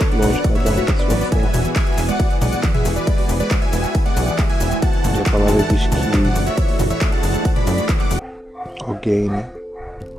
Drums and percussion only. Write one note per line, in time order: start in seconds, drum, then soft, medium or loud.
0.01 kick loud
0.01 clap loud
0.01 closed hi-hat medium
0.01 ride medium
0.01 shaker soft
0.12 closed hi-hat soft
0.22 open hi-hat loud
0.22 shaker medium
0.33 closed hi-hat soft
0.33 shaker soft
0.44 kick loud
0.44 closed hi-hat medium
0.44 ride medium
0.44 shaker soft
0.55 closed hi-hat medium
0.66 open hi-hat loud
0.66 shaker medium
0.77 closed hi-hat medium
0.77 shaker soft
0.88 kick loud
0.88 clap loud
0.88 closed hi-hat medium
0.88 ride medium
0.88 shaker soft
0.99 closed hi-hat soft
1.10 open hi-hat loud
1.10 shaker medium
1.21 closed hi-hat medium
1.21 shaker soft
1.32 kick loud
1.32 closed hi-hat medium
1.32 ride medium
1.32 shaker soft
1.43 closed hi-hat medium
1.54 open hi-hat loud
1.54 mid tom medium
1.54 shaker medium
1.65 closed hi-hat medium
1.65 shaker soft
1.76 kick loud
1.76 clap loud
1.76 closed hi-hat loud
1.76 ride medium
1.76 shaker soft
1.87 closed hi-hat soft
1.98 clap soft
1.98 open hi-hat loud
1.98 shaker medium
2.09 closed hi-hat medium
2.09 shaker soft
2.20 kick loud
2.20 closed hi-hat medium
2.20 ride medium
2.20 shaker soft
2.31 closed hi-hat medium
2.42 open hi-hat loud
2.42 mid tom medium
2.42 shaker medium
2.52 closed hi-hat medium
2.52 shaker soft
2.63 kick loud
2.63 clap loud
2.63 closed hi-hat medium
2.63 ride medium
2.63 shaker soft
2.74 closed hi-hat medium
2.74 mid tom medium
2.85 open hi-hat loud
2.85 shaker medium
2.96 shaker soft
3.07 kick loud
3.07 closed hi-hat medium
3.07 ride medium
3.07 shaker soft
3.18 open hi-hat medium
3.29 open hi-hat loud
3.29 shaker medium
3.40 closed hi-hat medium
3.40 shaker soft
3.51 kick loud
3.51 clap loud
3.51 closed hi-hat medium
3.51 ride medium
3.51 shaker soft
3.62 closed hi-hat medium
3.73 open hi-hat loud
3.73 shaker medium
3.84 closed hi-hat medium
3.84 shaker soft
3.95 kick loud
3.95 closed hi-hat medium
3.95 ride medium
3.95 shaker soft
4.06 closed hi-hat medium
4.17 open hi-hat loud
4.17 shaker medium
4.28 closed hi-hat medium
4.28 shaker soft
4.39 kick loud
4.39 clap loud
4.39 closed hi-hat medium
4.39 ride medium
4.39 shaker soft
4.50 closed hi-hat medium
4.60 open hi-hat loud
4.60 shaker medium
4.71 closed hi-hat medium
4.71 shaker soft
4.82 kick loud
4.82 closed hi-hat loud
4.82 ride medium
4.82 shaker soft
4.93 closed hi-hat medium
5.04 open hi-hat medium
5.04 mid tom medium
5.04 shaker medium
5.15 closed hi-hat medium
5.15 shaker soft
5.26 kick loud
5.26 clap loud
5.26 closed hi-hat loud
5.26 ride medium
5.26 shaker soft
5.37 closed hi-hat medium
5.48 clap soft
5.48 open hi-hat loud
5.48 shaker medium
5.59 closed hi-hat medium
5.59 shaker soft
5.70 kick loud
5.70 closed hi-hat loud
5.70 ride medium
5.70 shaker soft
5.81 closed hi-hat medium
5.92 open hi-hat loud
5.92 mid tom medium
5.92 shaker medium
6.03 closed hi-hat medium
6.03 shaker soft
6.14 kick loud
6.14 clap loud
6.14 closed hi-hat medium
6.14 ride medium
6.14 shaker soft
6.25 closed hi-hat medium
6.25 mid tom medium
6.36 open hi-hat loud
6.36 shaker medium
6.47 closed hi-hat medium
6.47 shaker soft
6.58 kick loud
6.58 closed hi-hat loud
6.58 ride medium
6.58 shaker soft
6.68 open hi-hat medium
6.79 open hi-hat loud
6.79 mid tom medium
6.79 shaker medium
6.90 closed hi-hat medium
6.90 shaker soft
7.01 kick loud
7.01 clap loud
7.01 closed hi-hat loud
7.01 ride medium
7.01 shaker soft
7.12 closed hi-hat medium
7.23 open hi-hat loud
7.23 shaker medium
7.34 closed hi-hat medium
7.34 shaker soft
7.45 kick loud
7.45 closed hi-hat loud
7.45 ride medium
7.45 shaker soft
7.56 closed hi-hat medium
7.56 mid tom medium
7.67 open hi-hat loud
7.67 shaker medium
7.78 closed hi-hat medium
7.78 shaker soft
7.89 kick loud
7.89 clap loud
7.89 closed hi-hat loud
7.89 ride medium
7.89 shaker soft
8.00 clap soft
8.00 closed hi-hat medium
8.11 open hi-hat loud
8.11 shaker medium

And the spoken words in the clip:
lógico, cada um da sua forma. E a palavra diz que alguém, né?